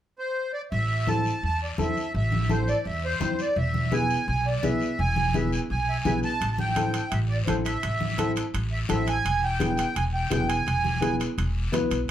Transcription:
0.19 accordion C5
0.53 accordion D5
0.72 upright bass A1, accordion E5, long guiro
1.07 upright piano C4 E4 A4, accordion A5, high conga, short guiro
1.25 short guiro
1.43 upright bass E2, accordion A5, long guiro
1.64 accordion D5
1.78 upright bass E2, upright piano C4 E4 A4, accordion E5, high conga, short guiro
1.97 short guiro
2.14 upright bass A1, accordion E5, long guiro
2.32 high conga
2.49 upright piano C4 E4 A4, accordion C5, high conga, short guiro
2.68 accordion D5, short guiro
2.85 upright bass E2, accordion E5, long guiro
3.05 accordion C5
3.20 upright bass E2, upright piano C4 E4 C5, high conga, short guiro
3.39 accordion D5, short guiro
3.56 upright bass E1, accordion E5, long guiro
3.74 high conga
3.92 upright piano B3 E4 G#4, accordion G#5, high conga, short guiro
4.10 short guiro
4.28 upright bass B1, accordion G#5, long guiro
4.46 accordion D5
4.63 upright bass B1, upright piano B3 E4 G#4, accordion E5, high conga, short guiro
4.81 short guiro
4.99 upright bass E1, accordion G#5, long guiro
5.16 high conga
5.34 upright piano B3 E4 G#4, accordion E5, high conga, short guiro
5.52 accordion G#5, short guiro
5.70 upright bass B1, accordion G#5, long guiro
5.89 accordion E5
6.05 upright bass B1, upright piano B3 E4 G#4, accordion E5, high conga, short guiro
6.23 accordion A5, short guiro
6.41 upright bass A1, high timbale, long guiro
6.52 accordion A5
6.58 accordion G5, high conga
6.76 upright piano C4 E4 A4, high conga, high timbale, short guiro
6.94 accordion G5, high timbale, short guiro
7.11 upright bass A1, accordion E5, high timbale, long guiro
7.29 accordion D5
7.46 upright bass A1, upright piano C4 E4 A4, accordion C5, high conga, high timbale, short guiro
7.65 accordion E5, high timbale, short guiro
7.83 upright bass A1, high timbale, long guiro
8.01 high conga
8.18 upright piano C4 E4 A4, high conga, high timbale, short guiro
8.36 high timbale, short guiro
8.54 upright bass A1, high timbale, long guiro
8.72 accordion E5
8.89 upright bass A1, upright piano C4 E4 A4, accordion E5, high conga, high timbale, short guiro
9.06 accordion G#5, high timbale, short guiro
9.25 upright bass E1, high timbale, long guiro
9.44 accordion G5
9.60 upright piano B3 E4 G#4, high conga, high timbale, short guiro
9.77 accordion G5, high timbale, short guiro
9.95 upright bass E1, accordion G#5, high timbale, long guiro
10.14 accordion G5
10.30 upright bass E1, upright piano B3 E4 G#4, accordion G5, high conga, high timbale, low timbale, short guiro
10.48 accordion G#5, high timbale, short guiro
10.67 upright bass E1, high timbale, long guiro
10.84 high conga
11.01 upright piano B3 E4 G#4, high conga, high timbale, short guiro
11.20 high timbale, short guiro
11.38 upright bass E1, high timbale, long guiro
11.72 upright bass D2, upright piano B3 E4 B4, high conga, high timbale, low timbale, short guiro
11.91 upright bass B1, high timbale, short guiro

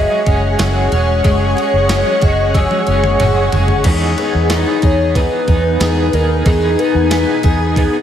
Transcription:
Already playing: clean electric guitar F#3 G#3 C#4 G#4, twelve-string acoustic guitar C#4 F#4, ambient pad G#4 C#5 F#5 C#6, soft synth lead D#5
0.27 fingered electric bass F#1, clean electric guitar G#3 C#4 G#4, kick, ride
0.59 fingered electric bass F#1, clean electric guitar F#3 G#3 C#4 G#4, twelve-string acoustic guitar F#4, snare, ride, tambourine
0.92 fingered electric bass E1, clean electric guitar C#4 G#4, soft synth lead C#5, ride
0.96 clean electric guitar G#3
1.24 fingered electric bass F#1, clean electric guitar F#3 G#3 C#4 G#4, twelve-string acoustic guitar F#4, soft synth lead C#5, kick, ride
1.57 clean electric guitar G#3 C#4 G#4, ride
1.73 fingered electric bass F#1
1.89 clean electric guitar F#3 G#3 C#4 G#4, snare, ride, tambourine
2.22 fingered electric bass F#1, clean electric guitar G#3 C#4 G#4, twelve-string acoustic guitar F#4, soft synth lead D#5, kick, ride
2.54 clean electric guitar F#3 G#3 C#4, soft synth lead C#5, glockenspiel E6, kick, high tom, ride
2.58 clean electric guitar G#4
2.71 high tom
2.87 fingered electric bass F#1, clean electric guitar C#4 G#4, ride
2.92 clean electric guitar G#3
3.04 mid tom
3.20 fingered electric bass F#1, clean electric guitar F#3 G#3 C#4 G#4, twelve-string acoustic guitar F#4, mid tom, ride
3.52 fingered electric bass F#1, clean electric guitar G#3 C#4 G#4, floor tom, ride
3.68 floor tom
3.84 fingered electric bass E2, twelve-string acoustic guitar D#3, clean electric guitar E3 B3 D#4, ambient pad B3 G#5, glockenspiel B6, kick, crash, ride
3.88 clean electric guitar G#4
4.18 clean electric guitar B3 D#4 G#4, ride
4.35 fingered electric bass E2
4.50 clean electric guitar E3 B3 D#4 G#4, snare, ride, tambourine
4.82 fingered electric bass E2, clean electric guitar D#4 G#4, soft synth lead C#5, kick, ride
4.86 clean electric guitar B3
5.15 clean electric guitar E3 B3 D#4, soft synth lead B4, kick, ride
5.19 clean electric guitar G#4
5.47 fingered electric bass E2, clean electric guitar B3 D#4 G#4, kick, ride
5.80 fingered electric bass E2, clean electric guitar E3 B3 D#4 G#4, snare, ride, tambourine
6.13 fingered electric bass D#2, clean electric guitar B3 D#4 G#4, soft synth lead A#4, ride
6.46 fingered electric bass E2, twelve-string acoustic guitar D#3, clean electric guitar E3 B3 D#4 G#4, soft synth lead G#4, kick, ride
6.77 clean electric guitar B3 D#4 G#4, soft synth lead B4, ride
6.95 fingered electric bass E2
7.10 clean electric guitar E3 B3 D#4 G#4, soft synth lead B4, glockenspiel B6, snare, ride, tambourine
7.43 fingered electric bass E2, clean electric guitar B3 D#4 G#4, soft synth lead G#4, kick, ride
7.75 clean electric guitar E3 B3 D#4, soft synth lead G#4, kick, ride
7.80 clean electric guitar G#4

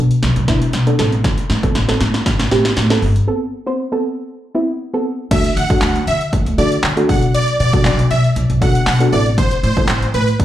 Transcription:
Already playing: upright bass B2, synth pluck B3 D4 A4
0.11 closed hi-hat
0.23 upright bass B1, snare, closed hi-hat
0.36 upright bass B1, closed hi-hat
0.48 upright bass B2, synth pluck B3 D4 E4, kick, snare, closed hi-hat
0.62 closed hi-hat
0.73 upright bass B2, snare, closed hi-hat
0.87 synth pluck B3 D4 A4, closed hi-hat
0.99 upright bass A1, synth pluck B3 C4 A4, snare, closed hi-hat
1.12 closed hi-hat
1.24 kick, snare, closed hi-hat
1.38 closed hi-hat
1.50 upright bass A2, snare, closed hi-hat
1.63 upright bass A2, synth pluck B3 C4 A4, kick, closed hi-hat
1.75 upright bass A1, snare, closed hi-hat
1.88 synth pluck B3 C4 A4, snare, closed hi-hat
2.01 upright bass A2, snare, closed hi-hat
2.14 snare, closed hi-hat
2.26 upright bass A1, kick, snare, closed hi-hat
2.39 upright bass A1, snare, closed hi-hat
2.51 upright bass A2, synth pluck B3 C4 G4, snare, closed hi-hat
2.65 snare, closed hi-hat
2.77 upright bass A2, snare, closed hi-hat
2.90 synth pluck B3 C4 A4, snare, closed hi-hat
3.02 upright bass G1, open hi-hat
3.16 closed hi-hat
3.27 synth pluck B3 C4 A4
3.66 synth pluck B3 C4 C5
3.92 synth pluck B3 C4 A4
4.55 synth pluck B3 C4 E4
4.94 synth pluck B3 C4 A4
5.31 upright bass D2, synth pluck A3 D4 F#4 A4, supersaw synth E5, kick, closed hi-hat, crash
5.45 closed hi-hat
5.57 upright bass D3, supersaw synth F#5, closed hi-hat
5.70 upright bass D3, synth pluck A3 D4 F#4 A4, kick, closed hi-hat
5.81 upright bass D2, snare, clap, closed hi-hat
5.96 closed hi-hat
6.07 upright bass D3, supersaw synth E5, closed hi-hat
6.21 closed hi-hat
6.33 upright bass D2, kick, closed hi-hat
6.46 upright bass D2, closed hi-hat
6.58 upright bass D3, synth pluck A3 D4 F#4 A4, supersaw synth D5, closed hi-hat
6.72 closed hi-hat
6.83 upright bass D3, snare, clap, closed hi-hat
6.97 synth pluck A3 D4 F#4 A4, closed hi-hat
7.09 upright bass B1, synth pluck B3 D4 F#4 A4, supersaw synth F#5, kick, open hi-hat
7.22 closed hi-hat
7.34 supersaw synth D5, closed hi-hat
7.48 closed hi-hat
7.60 upright bass B2, supersaw synth D5, closed hi-hat
7.73 upright bass B2, synth pluck B3 D4 F#4 A4, kick, closed hi-hat
7.84 upright bass B1, snare, clap, closed hi-hat
7.99 closed hi-hat
8.11 upright bass B2, supersaw synth E5, closed hi-hat
8.24 closed hi-hat
8.36 upright bass B1, closed hi-hat
8.50 upright bass B1, closed hi-hat
8.61 upright bass B2, synth pluck B3 D4 F#4 A4, supersaw synth F#5, kick, closed hi-hat
8.75 closed hi-hat
8.86 upright bass B2, supersaw synth F#5, snare, clap, closed hi-hat
9.00 synth pluck B3 D4 F#4 A4, closed hi-hat
9.12 upright bass A1, synth pluck B3 C4 E4 A4, supersaw synth D5, open hi-hat
9.26 closed hi-hat
9.38 supersaw synth C5, kick, closed hi-hat
9.51 closed hi-hat
9.63 upright bass A2, supersaw synth C5, closed hi-hat
9.76 upright bass A2, synth pluck B3 C4 E4 A4, kick, closed hi-hat
9.88 upright bass A1, snare, clap, closed hi-hat
10.02 closed hi-hat
10.14 upright bass A2, supersaw synth B4, closed hi-hat
10.28 closed hi-hat
10.40 upright bass A1, kick, closed hi-hat

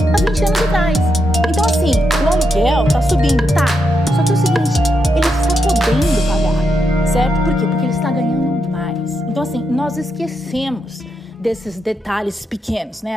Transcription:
Already playing: 808-style bass D#2, analog synth pad D#3 D#4 A#4, harp D#3 F3 F#3 A#3
0.07 vibraphone A#4
0.17 808-style bass D#1, closed hi-hat
0.27 cross-stick
0.37 808-style bass D#1, vibraphone D5, closed hi-hat
0.47 closed hi-hat
0.56 clap, closed hi-hat
0.95 808-style bass D#2, vibraphone F#5, closed hi-hat
1.15 closed hi-hat
1.34 vibraphone F5, closed hi-hat
1.44 cross-stick
1.54 closed hi-hat
1.59 closed hi-hat
1.63 vibraphone D#5, closed hi-hat
1.68 closed hi-hat
1.73 closed hi-hat
1.92 808-style bass D#1, vibraphone D5, closed hi-hat
2.12 clap, closed hi-hat
2.32 closed hi-hat
2.41 vibraphone F5, closed hi-hat
2.51 vibraphone D5, closed hi-hat
2.61 808-style bass A#1
2.71 vibraphone D#5
2.86 harp D3 F3
2.90 808-style bass A#1, analog synth pad F3 D4 A#4, harp A#3, vibraphone F5, closed hi-hat
2.96 harp F4
3.09 808-style bass A#1, closed hi-hat
3.19 vibraphone A#4
3.29 808-style bass A#1, closed hi-hat
3.39 cross-stick
3.48 808-style bass F2, vibraphone D5, closed hi-hat
3.58 closed hi-hat
3.68 vibraphone F5, clap, closed hi-hat
4.07 808-style bass A#2, vibraphone G#5, closed hi-hat
4.27 closed hi-hat
4.46 vibraphone F#5, closed hi-hat
4.56 cross-stick
4.65 closed hi-hat
4.75 808-style bass A#1, vibraphone F5, closed hi-hat
4.85 closed hi-hat
5.04 808-style bass A#1, vibraphone D#5, closed hi-hat
5.24 clap, closed hi-hat
5.43 closed hi-hat
5.50 vibraphone F#5, closed hi-hat
5.56 closed hi-hat
5.63 vibraphone F5, closed hi-hat
5.69 closed hi-hat
5.76 closed hi-hat
5.82 vibraphone D5, clap
5.91 harp D#3
5.98 808-style bass D#1, harp F#3, analog synth pad F#3 D#4 A#4 F5, vibraphone D#5, crash
6.05 harp A#3
6.13 harp F4

